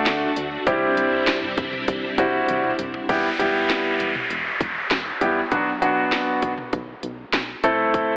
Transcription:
0.00 0.28 A3 medium
0.00 0.64 A3 medium
0.00 0.28 D4 medium
0.00 0.64 D4 medium
0.00 0.28 F#4 medium
0.00 0.64 F#4 medium
0.00 0.28 A4 loud
0.06 0.27 D2 loud
0.06 snare loud
0.06 closed hi-hat medium
0.36 0.58 D2 loud
0.36 closed hi-hat medium
0.67 0.88 C2 loud
0.67 3.07 C3 medium
0.67 1.36 G3 medium
0.67 3.07 G3 medium
0.67 1.36 C4 medium
0.67 3.07 C4 medium
0.67 3.07 D4 medium
0.67 1.36 E4 medium
0.67 3.07 E4 medium
0.67 1.36 G4 medium
0.67 kick loud
0.67 closed hi-hat medium
0.97 1.29 C2 loud
0.97 closed hi-hat medium
1.27 snare loud
1.27 closed hi-hat medium
1.42 mid tom medium
1.57 1.79 C2 medium
1.57 kick medium
1.57 closed hi-hat medium
1.57 mid tom loud
1.73 mid tom loud
1.88 2.09 C2 loud
1.88 kick loud
1.88 closed hi-hat medium
2.18 2.39 C2 loud
2.18 2.70 G3 medium
2.18 2.70 C4 medium
2.18 2.70 E4 medium
2.18 2.70 F#4 loud
2.18 kick loud
2.18 closed hi-hat medium
2.18 cowbell medium
2.49 2.70 C2 loud
2.49 closed hi-hat medium
2.49 high tom medium
2.64 mid tom medium
2.79 3.00 C2 loud
2.79 closed hi-hat medium
2.79 mid tom medium
2.94 floor tom medium
3.09 3.30 E1 loud
3.09 3.26 G3 medium
3.09 3.26 B3 medium
3.09 3.26 E4 medium
3.09 3.26 G4 medium
3.09 kick loud
3.09 closed hi-hat medium
3.09 downlifter medium
3.39 3.71 E1 loud
3.39 4.08 G3 medium
3.39 4.09 B3 medium
3.39 4.09 E4 medium
3.39 4.08 G4 medium
3.39 closed hi-hat medium
3.70 snare loud
3.70 closed hi-hat medium
4.00 4.21 E1 medium
4.00 closed hi-hat medium
4.15 mid tom medium
4.30 4.52 E1 loud
4.30 closed hi-hat medium
4.61 4.82 E1 loud
4.61 kick medium
4.61 closed hi-hat medium
4.91 5.12 E1 loud
4.91 snare loud
4.91 closed hi-hat medium
5.21 5.43 E1 loud
5.21 5.39 G3 medium
5.21 5.39 B3 medium
5.21 5.39 E4 medium
5.21 5.39 G4 medium
5.21 closed hi-hat medium
5.52 5.73 B1 loud
5.52 5.69 F#3 medium
5.52 5.69 B3 medium
5.52 5.69 D4 medium
5.52 5.69 F#4 medium
5.52 kick loud
5.52 closed hi-hat medium
5.82 6.14 B1 medium
5.82 6.51 F#3 medium
5.82 6.51 B3 medium
5.82 6.51 D4 medium
5.82 6.51 F#4 medium
5.82 closed hi-hat medium
6.12 snare loud
6.12 closed hi-hat medium
6.42 6.64 B1 medium
6.42 kick medium
6.42 closed hi-hat medium
6.58 mid tom medium
6.73 6.94 B1 loud
6.73 kick medium
6.73 closed hi-hat medium
7.03 7.24 B1 loud
7.03 closed hi-hat medium
7.33 7.55 B1 medium
7.33 snare loud
7.33 closed hi-hat medium
7.64 8.06 C2 loud
7.64 8.12 A3 medium
7.64 8.12 C4 medium
7.64 8.12 E4 medium
7.64 8.12 A4 medium
7.64 closed hi-hat medium
7.94 kick loud
7.94 closed hi-hat medium

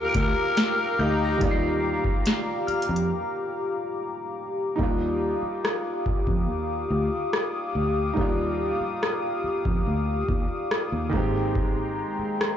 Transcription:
0.00 4.81 F3 medium
0.00 1.38 G3 medium
0.00 1.37 A#3 medium
0.00 1.36 D#4 medium
0.00 1.39 F4 medium
0.00 4.76 G4 medium
0.00 0.16 A#4 loud
0.00 1.38 D5 medium
0.00 4.76 F5 medium
0.00 4.76 A#5 medium
0.00 4.76 D6 medium
0.14 0.32 D2 loud
0.14 1.03 A#4 loud
0.14 kick loud
0.14 closed hi-hat medium
0.57 snare loud
0.57 closed hi-hat medium
0.99 1.35 D2 medium
0.99 1.85 D#4 medium
0.99 2.13 G6 medium
1.25 2.36 A#6 medium
1.38 1.95 D#2 loud
1.38 4.74 D#3 medium
1.38 4.75 G3 medium
1.38 4.76 A#3 medium
1.38 kick loud
1.38 closed hi-hat medium
1.43 4.77 F4 medium
1.43 4.76 D5 medium
1.51 2.60 C7 medium
2.04 muted fingered electric bass stroke soft
2.04 kick medium
2.26 snare loud
2.26 closed hi-hat medium
2.67 3.81 F6 medium
2.67 muted fingered electric bass stroke medium
2.67 closed hi-hat soft
2.82 closed hi-hat medium
2.89 3.10 F2 medium
2.96 closed hi-hat medium
4.76 5.33 D#2 loud
4.76 8.12 G3 medium
4.76 8.13 A#3 medium
4.76 8.12 D#4 medium
4.76 11.09 G4 medium
4.76 11.09 F5 medium
4.76 11.09 D6 medium
4.76 11.09 D#6 medium
4.76 kick loud
4.81 8.14 D4 medium
4.81 8.15 F4 medium
5.42 muted fingered electric bass stroke soft
5.65 cross-stick loud
6.06 muted fingered electric bass stroke soft
6.06 kick medium
6.27 6.48 F2 medium
6.27 kick medium
6.48 6.84 D#2 medium
6.90 7.08 D2 medium
7.33 cross-stick loud
7.75 8.11 D2 medium
8.13 8.71 D#2 loud
8.13 11.08 G3 medium
8.13 11.09 A#3 medium
8.13 11.07 D#4 medium
8.13 kick loud
8.19 11.10 D4 medium
8.19 11.11 F4 medium
8.81 muted fingered electric bass stroke soft
9.03 cross-stick loud
9.44 muted fingered electric bass stroke soft
9.65 9.83 F2 medium
9.65 kick loud
9.86 10.22 D2 medium
10.29 10.46 D#2 medium
10.29 kick medium
10.71 cross-stick loud
10.92 11.14 D#2 medium
11.09 12.02 G#1 medium
11.09 12.56 D#3 medium
11.09 12.56 G#3 medium
11.09 12.56 A#3 medium
11.09 12.56 G5 medium
11.09 12.56 A#5 medium
11.09 12.56 C6 medium
11.09 kick medium
11.15 12.56 C4 medium
11.15 12.56 G4 medium
11.55 kick loud
12.19 muted fingered electric bass stroke soft
12.41 cross-stick loud

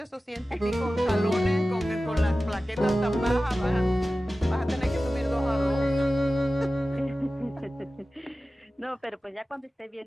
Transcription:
0.35 0.71 C#2 medium
0.35 ride soft
0.60 0.71 G#3 medium
0.60 0.71 G#4 medium
0.71 1.07 E2 medium
0.71 0.94 A#3 medium
0.71 0.94 A#4 medium
0.71 hi-hat pedal medium
0.71 ride medium
0.96 1.10 B3 medium
0.96 1.10 B4 medium
0.96 snare soft
1.08 1.43 F#2 medium
1.08 1.63 F#3 medium
1.08 1.32 G#3 medium
1.08 1.63 B3 soft
1.08 1.63 E4 soft
1.08 1.30 G#4 medium
1.08 1.63 A#4 soft
1.08 1.63 D#5 medium
1.08 hi-hat pedal soft
1.08 ride medium
1.31 1.82 F#3 medium
1.31 1.83 F#4 medium
1.31 snare medium
1.31 ride medium
1.44 1.79 G#2 medium
1.80 2.16 E2 medium
1.80 2.05 E3 medium
1.80 2.07 E4 medium
1.80 ride medium
2.03 2.40 D#3 medium
2.03 2.41 D#4 medium
2.16 2.52 D2 medium
2.16 2.53 E3 soft
2.16 2.53 A#3 soft
2.16 2.53 D#4 soft
2.16 2.53 G#4 soft
2.16 2.53 C#5 soft
2.16 hi-hat pedal soft
2.16 ride medium
2.40 ride soft
2.52 2.88 C#2 medium
2.52 ride medium
2.76 2.88 D#3 medium
2.76 2.88 G#3 medium
2.76 3.15 G#3 medium
2.76 2.88 C#4 medium
2.76 2.88 F#4 medium
2.76 2.88 B4 medium
2.76 ride soft
2.81 3.18 G#4 medium
2.89 3.24 B1 medium
2.89 hi-hat pedal soft
2.89 ride medium
3.12 3.24 C#3 medium
3.12 3.24 F#3 medium
3.12 3.25 A#3 medium
3.12 3.24 B3 medium
3.12 3.25 E4 medium
3.12 3.24 A#4 medium
3.12 3.27 A#4 medium
3.12 ride soft
3.26 3.62 A#1 medium
3.26 3.37 B3 medium
3.26 3.40 B4 medium
3.26 hi-hat pedal soft
3.26 ride medium
3.50 4.37 F#3 medium
3.50 snare medium
3.50 ride medium
3.54 4.39 F#4 medium
3.62 4.00 B1 medium
3.62 3.85 D#3 soft
3.62 3.85 G#3 soft
3.62 3.86 C#4 soft
3.62 3.86 F#4 soft
3.62 3.85 B4 medium
4.02 4.40 C#2 medium
4.02 snare soft
4.02 hi-hat pedal medium
4.28 snare medium
4.41 4.81 D#2 medium
4.41 4.65 C#3 medium
4.41 4.66 F#3 soft
4.41 4.65 B3 soft
4.41 4.66 E4 soft
4.41 4.66 A#4 medium
4.41 snare medium
4.68 8.80 C#3 medium
4.68 snare medium
4.76 8.83 G#3 soft
4.83 8.83 C#2 medium
4.83 8.13 C#3 medium
4.83 8.13 C#4 medium
4.83 8.87 D#4 medium
4.83 kick medium
4.83 floor tom medium
4.83 open hi-hat medium
4.89 8.90 E4 soft
4.95 8.93 B4 medium
5.25 8.82 D#5 soft
5.32 8.86 F#5 soft
5.40 8.90 A#5 soft
5.50 8.95 C#6 soft
5.60 9.00 E6 soft
5.70 9.05 G#6 soft
5.82 9.11 B6 soft
5.94 9.17 D#7 soft

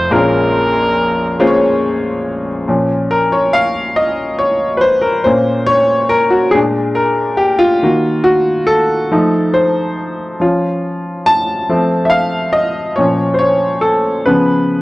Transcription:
0.00 0.12 F1 medium
0.00 0.12 F2 medium
0.00 0.13 A3 medium
0.00 0.11 C4 medium
0.00 0.12 D#4 medium
0.00 0.12 F4 medium
0.00 0.12 C5 medium
0.00 0.15 C5 medium
0.11 2.65 A#1 medium
0.11 2.65 A#2 medium
0.11 1.18 G#3 medium
0.11 1.18 A#3 medium
0.11 0.18 C4 soft
0.11 1.18 F4 medium
0.11 1.18 A#4 medium
0.11 1.84 A#4 loud
0.18 1.21 C#4 medium
1.40 2.47 G#3 medium
1.40 2.47 A#3 medium
1.40 2.47 C#4 medium
1.40 2.47 F4 medium
1.40 1.47 C5 medium
1.47 2.51 C#5 medium
2.68 3.93 A#2 soft
2.68 3.94 F3 soft
2.68 3.94 C#4 soft
3.11 3.16 A#4 medium
3.32 3.55 C#5 medium
3.53 3.98 F5 loud
3.96 4.41 D#5 medium
4.39 4.78 C#5 medium
4.77 4.83 B4 medium
4.77 5.05 C5 medium
5.01 5.26 A#4 medium
5.24 5.83 A#2 soft
5.24 5.84 A#3 soft
5.24 5.84 C#4 soft
5.24 5.70 C5 medium
5.66 6.12 C#5 medium
6.09 6.33 A#4 medium
6.30 6.54 F#4 medium
6.51 7.12 A#2 soft
6.51 7.12 G#3 soft
6.51 7.12 D4 soft
6.51 6.61 G#4 medium
6.95 7.41 A#4 medium
7.37 7.61 G4 medium
7.59 8.27 F4 medium
7.83 9.08 D#3 soft
7.83 9.08 A#3 soft
7.83 8.22 F#4 medium
8.24 8.70 F#4 medium
8.67 9.57 A4 medium
9.12 10.37 F3 medium
9.12 10.37 A3 soft
9.12 10.37 D#4 medium
9.54 10.37 C5 medium
10.40 11.65 F3 soft
10.40 11.66 C#4 soft
10.40 11.66 F4 medium
11.26 12.08 A5 loud
11.69 12.94 F3 soft
11.69 12.94 A3 soft
11.69 12.94 C4 soft
12.05 12.13 E5 medium
12.10 12.55 F5 medium
12.53 12.94 D#5 medium
12.96 14.22 A#2 soft
12.96 14.23 F3 soft
12.96 14.23 C#4 soft
12.96 13.34 C#5 medium
13.34 13.41 C5 medium
13.39 13.84 C#5 medium
13.81 13.91 A4 medium
14.26 14.81 C#3 medium
14.26 14.81 F3 soft
14.26 14.81 B3 medium
14.26 14.81 B4 medium

